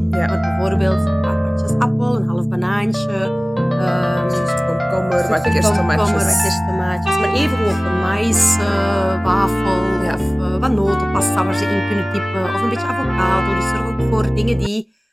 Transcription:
Already playing: F2 E3 A3
0.13 F5
0.29 E5
0.44 G5
0.74 F2 D#3 A3
0.91 D#5
1.07 D5
1.24 C5
1.69 A#2 D3 A3
2.94 D5
3.25 A#4
3.57 C3 E3 A#3 C5
3.71 D5
3.88 E5
4.03 D5
4.17 C5
4.33 D5
4.48 E5
4.80 F5
5.12 G5
5.45 F2 E3 A3 A5
5.71 F#5
5.75 G5
6.08 F5
6.33 A#5
6.40 A5
7.06 G4
7.35 F2 F3 A3 C4 E4 A4
7.69 C4 E4 G4
8.30 F2 A3 C4 D#4 F4 A4
8.63 A3 C4 F4
9.24 A#1 A#2 A3 A#3 D4 F4 A4
10.19 D2 D3 A3 C4 D4 F#4 A4
10.86 F#4
11.14 G2 A#3 D4 F4 G4 A4
11.23 D5
11.48 D4 F4 A#4
12.11 A4
12.44 G4
12.76 F4
13.03 C2 C3 A3 C4 F4 G4 A4 C5
13.07 C4 A4
13.99 C2 C3 A#3 C4 E4 G4 A#4

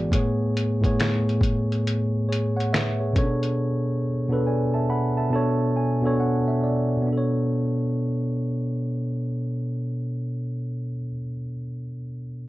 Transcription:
Already playing: E3 B3 F#4 G#4 D5
0.09 A2 A3 B3 G#4, kick, closed hi-hat
0.15 C#5
0.57 closed hi-hat
0.81 A2 A3 B3 G#4, kick, closed hi-hat
0.86 C#5
1.00 finger snap, snare, closed hi-hat
1.29 closed hi-hat
1.41 kick, closed hi-hat
1.72 closed hi-hat
1.87 closed hi-hat
2.29 G#4 C#5, closed hi-hat
2.57 C#5 F#5, closed hi-hat
2.73 B4 E5, finger snap, snare, closed hi-hat
3.00 G#4 C#5
3.13 B2 B3 C#4, kick, closed hi-hat
3.17 A4 C#5
3.22 D4
3.43 closed hi-hat
4.28 B2 B3 D4 A4
4.33 B4
4.47 D5 G#5
4.74 E5 A5
4.90 F#5 B5
5.17 E5 A5
5.30 B2 B3 D4 A4 A5
5.35 C#5
5.76 G#5
6.02 B2 B3 D4 A4
6.07 C#5
6.20 F#5
6.48 E5
6.63 D5
6.97 B2
7.02 B3
7.07 D4
7.13 A4
7.17 C#5

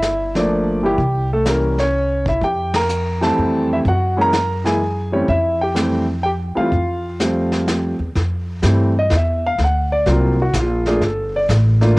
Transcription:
Already playing: G1 E4 E5
0.02 snare, hi-hat pedal
0.35 F3 A3 A#3 D4, snare
0.39 D4 D5
0.83 E3 G3 A#3 E4 G4
0.98 C2, brush sweep, kick
1.33 A3 A4
1.46 E3 G3 A#3 C#4 A#4, snare, hi-hat pedal
1.78 C#4 C#5, snare
2.26 E4 E5, kick
2.41 F2 G4 G5, brush sweep, kick
2.74 A#4 A#5, snare, ride
2.89 hi-hat pedal
3.21 E3 G3 A3 C4 A4 A5, snare
3.38 F2
3.73 E4 E5
3.85 F#2 F#4 F#5, brush sweep, kick
4.17 E3 G#3 A#3 C#4
4.21 A#4 A#5
4.33 snare, hi-hat pedal
4.64 E3 G#3 A#3 E4 G#4 G#5, snare
5.12 E3 G3 A3 C4 C#4 C#5
5.28 F2 E4 E5, brush sweep, kick
5.61 G4 G5
5.74 E3 G3 A3 C4, snare, hi-hat pedal
6.23 G4 G5
6.55 E3 G3 A3 C4 F5, muted upright bass stroke
6.59 F4
6.72 F2, brush sweep, kick
7.20 F3 G3 A3 C4, snare, hi-hat pedal
7.52 snare
7.68 snare, hi-hat pedal
7.99 E2
8.16 F2, brush sweep, kick, snare
8.62 G2 E3 G3 A3 C4, kick, snare, hi-hat pedal
8.99 D#5
9.10 E2, kick, snare
9.16 E5
9.46 F5
9.58 D2, brush sweep, kick, snare
9.64 F#5
9.92 D5
10.06 C2 F#3 A#3 C4 F4, kick, snare
10.12 A#4
10.42 F#4
10.53 A#1, kick, snare, hi-hat pedal
10.59 F4
10.86 A3 A#3 D4 F4 G#4, snare
11.01 G1, brush sweep, kick, snare
11.06 A4
11.36 D5
11.49 A1, kick, snare, hi-hat pedal
11.81 A3 A#3 D4 F4, snare

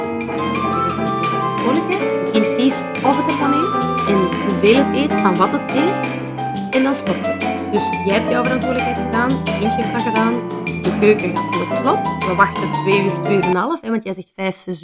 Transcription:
Already playing: A#3 E4 G#4
0.03 F#1, maracas
0.20 F1, claves, maracas
0.28 A#3 E4 G#4
0.32 low bongo
0.38 C6, maracas
0.44 low bongo
0.55 D6, high bongo, claves, maracas
0.63 A3 E4 G4
0.72 E6, high bongo, maracas
0.90 D6, high bongo, maracas
0.97 A3 E4 G4
1.06 C2, maracas
1.23 high bongo, claves, maracas
1.31 A3 E4 G4
1.41 C6, high bongo, maracas
1.57 B1, high bongo, low bongo, maracas
1.66 A3 E4 G4
1.75 high bongo, maracas
1.92 high bongo, claves, maracas
2.00 C#4 D4 A4
2.09 high bongo, maracas
2.26 high bongo, maracas
2.35 C#4 D4 A4
2.43 A#1, high bongo, claves, maracas
2.61 high bongo, maracas
2.70 C4 D4 G#4
2.78 A#1, maracas
2.95 A1, high bongo, low bongo, claves, maracas
3.03 C4 D4 G#4
3.12 B5, high bongo, maracas
3.29 C6, high bongo, claves, maracas
3.38 B3 C4 G4
3.44 E6, high bongo, maracas
3.62 D6, high bongo, maracas
3.73 B3 C4 G4
3.80 E2, maracas
3.98 high bongo, claves, maracas
4.06 B3 C4 E4
4.13 C6, high bongo, maracas
4.32 F2, high bongo, low bongo, maracas
4.40 B3 C4 D4
4.49 high bongo, maracas
4.66 high bongo, claves, maracas
4.74 G#3 D#4 G4
4.83 high bongo, maracas
5.01 high bongo, maracas
5.10 G#3 D#4 G4
5.17 A#1, high bongo, claves, maracas
5.36 high bongo, maracas
5.42 C4 D4 G#4
5.51 A#1, maracas
5.68 C2 F5, high bongo, low bongo, claves, maracas
5.77 C4 D4 G#4
5.86 G#5, high bongo, maracas
6.02 B3 D4 E4, high bongo, claves, maracas
6.21 high bongo, maracas
6.38 G5, high bongo, maracas
6.55 G2, maracas
6.73 C5, high bongo, claves, maracas
6.89 D5, high bongo, maracas
7.06 F#2, high bongo, low bongo, maracas
7.24 E5, high bongo, maracas
7.41 A3 C4 E4 F#5, high bongo, claves, maracas
7.58 high bongo, maracas
7.75 A5, high bongo, maracas
7.92 F2, high bongo, claves, maracas
8.09 A3 B3 D#4 D5, high bongo, maracas
8.26 F2 D#5, maracas
8.44 E2, high bongo, low bongo, claves, maracas
8.61 F5, high bongo, maracas
8.78 G5, high bongo, claves, maracas
8.95 G3 B3 D4, high bongo, maracas
9.13 B5, high bongo, maracas
9.29 E2, maracas
9.46 G3 B3 D4 E5, high bongo, claves, maracas
9.64 G5, high bongo, maracas
9.81 B1, high bongo, low bongo, maracas
9.99 A5, high bongo, maracas
10.16 F3 A3 D4 B5, high bongo, claves, maracas
10.33 high bongo, maracas
10.50 high bongo, maracas
10.67 E2, high bongo, claves, maracas
10.84 G#3 C4 D4, high bongo, maracas
11.02 B1, high bongo, maracas
11.18 A1, low bongo, claves, maracas
11.36 B5, low bongo, maracas
11.48 B5
11.53 C6, high bongo, claves, maracas
11.70 G3 B3 C4 D4 E5, high bongo, maracas
11.88 G5, high bongo, maracas
12.04 E2 B5, maracas
12.21 C6, high bongo, claves, maracas
12.38 B5, high bongo, maracas
12.55 D2 C6, high bongo, low bongo, maracas
12.73 A#5, high bongo, maracas
12.91 F3 C4 E4 B5, high bongo, claves, maracas
13.08 D5, high bongo, maracas
13.25 F5, high bongo, maracas
13.42 C#2 A5, high bongo, claves, maracas

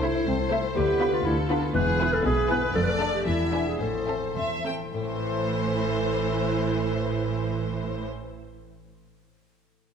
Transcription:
Already playing: C2 C3 C4 E4 C5 E5 A5
0.02 A3 E4 A4 C5 E5
0.15 E5
0.26 C2 C4 A5
0.40 C5
0.51 A3 E4 A4 C5 E5
0.63 E4
0.75 D2 D3 G4 B4
0.87 B3
0.99 B3 F4 B4 B5
1.11 F4 F5
1.24 D2 E4 A4 B5
1.36 B4
1.49 B3 D4 F4 B4 B5
1.61 B3
1.74 E1 E2 E3 G#4 B4
1.87 E4
1.99 B3 E4 G#4 B4 G#5
2.12 A4 B5
2.24 B1 B2 G#4 B4 G#5
2.36 E5
2.49 B3 E4 G#4 B4 G#5
2.61 B4
2.73 F1 F2 F3 A4 D5
2.83 B4
2.87 A3 A4
3.00 D4 A4 D5 A5
3.13 G4 A5
3.25 E1 E2 E3 E4 E5
3.39 B3
3.52 D4 B4 D5 E5 G#5
3.66 G#4 G#5
3.79 A1 A2 A4 C5
3.94 C4
4.07 C4 A4 C5 E5 A5
4.22 A5
4.35 E1 E2 E5 C6
4.50 C5
4.65 C4 A4 G5
4.79 C4
4.93 A1 A2 E3 A4 C5
5.01 A3
5.08 C4
5.15 A4
5.22 C5
5.29 A5

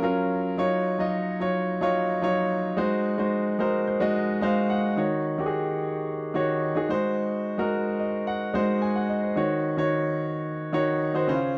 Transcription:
Already playing: F#3 C#4 F4 A#4
0.02 F#3 C#4 F4 A#4
0.57 F#3 D#4 F4 C#5
0.99 F#3 D#4 F4 D#5
1.40 F#3 D#4 F4 C#5
1.81 F#3 D#4 F4 C#5
2.22 F#3 D#4 F4 C#5
2.77 G#3 D#4 F#4 C5
3.18 G#3 D#4 F#4 C5
3.59 G#3 D#4 F#4 A#4 C5
3.87 C5
4.00 G#3 D#4 F#4 D#5
4.15 D#5
4.41 G#3 D#4 F#4 C5 F5
4.70 F#5
4.96 D#3 D#4 F#4 C#5
5.38 D#3 D#4 F#4 G4
5.46 G#4
6.34 D#3 D#4 F#4 C#5
6.75 D#3 D#4 F#4 G#4
6.89 G#3 D#4 F#4 C5
7.58 G#3 D#4 F#4 A#4
8.00 D#5
8.27 F#5
8.54 G#3 D#4 F#4 C5
8.82 G#5
8.95 F#5
9.09 D#5
9.23 C5
9.36 D#3 D#4 F#4 C#5
9.77 D#3 D#4 F#4 C#5
10.73 D#3 D#4 F#4 C#5
11.14 D#3 D#4 F#4 C5
11.28 C#3 C#4 E4 C5
11.35 F4

